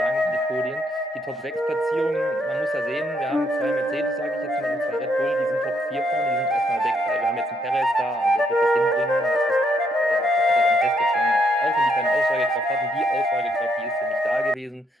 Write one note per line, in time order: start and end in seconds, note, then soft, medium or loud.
0.00 1.18 D#5 medium
1.53 2.15 A#4 medium
2.14 2.42 C5 medium
2.41 3.03 D5 medium
3.01 3.16 D#5 medium
3.16 3.31 G5 medium
3.31 3.46 D4 medium
3.48 3.63 D5 medium
3.61 3.92 C5 medium
3.90 4.18 D5 soft
4.19 4.47 D#5 medium
4.47 4.61 F5 medium
4.62 4.76 D#5 medium
4.78 4.92 D5 medium
4.92 4.98 A#4 medium
5.07 5.65 C5 medium
5.64 5.92 D#5 medium
5.93 6.52 F5 medium
6.51 6.78 G5 medium
6.78 6.96 A5 medium
6.95 7.10 F5 medium
7.08 7.22 D#5 medium
7.23 7.29 G5 medium
7.37 7.43 F5 medium
7.67 7.84 G5 medium
7.83 7.94 A#5 medium
7.94 8.01 A5 medium
8.22 8.35 G5 medium
8.39 8.45 D5 medium
8.50 8.93 A#4 medium
8.92 9.07 D5 medium
9.08 9.22 C5 medium
9.22 9.37 D#5 medium
9.36 9.51 D5 medium
9.50 9.65 C5 medium
9.63 9.79 D5 medium
9.79 9.85 F5 medium
9.93 10.21 D#5 medium
10.22 10.83 F5 medium
10.82 10.99 G5 medium
10.98 11.15 A#5 medium
11.14 11.75 G#5 medium
11.74 11.91 A#5 medium
11.90 12.02 G5 medium
12.03 12.48 D#5 medium
12.49 12.55 G5 medium
12.64 12.94 F5 medium
12.94 13.26 G5 medium
13.25 13.57 F5 medium
13.55 13.88 D5 medium
13.87 14.54 D#5 medium